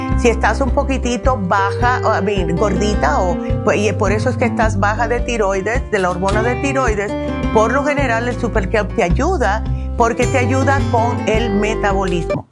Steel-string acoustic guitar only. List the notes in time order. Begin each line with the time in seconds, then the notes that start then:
Already playing: C4
0.11 C3
0.47 G3
0.67 C3
1.03 G3
1.23 C3
1.58 A#4
1.79 C3 G4
2.14 G3
2.36 C3
2.57 D4
2.71 A#3
2.76 C4
2.93 C3 C4
3.29 A#3
3.49 C3
4.06 A#2
4.40 A2
4.62 G2
4.97 D4
5.18 G2
5.53 F4
5.75 G2
6.09 D4
6.31 B2 G4
6.64 C3
6.86 D3 F4
7.08 D4
7.23 F#3
7.28 C4
7.43 D3 C4
7.97 D3
8.33 F#3
8.55 D3
8.89 F#3
9.10 C3
9.44 C4
9.65 C3
10.00 E4
10.21 C3 E4 G4
10.41 E4 G4
10.56 C4
10.61 E4 G4
10.77 A#2 C4 A4
10.98 C4 A4
11.11 A2
11.17 C4 A4
11.33 G3 G4
11.68 F4
11.91 G3
12.30 D5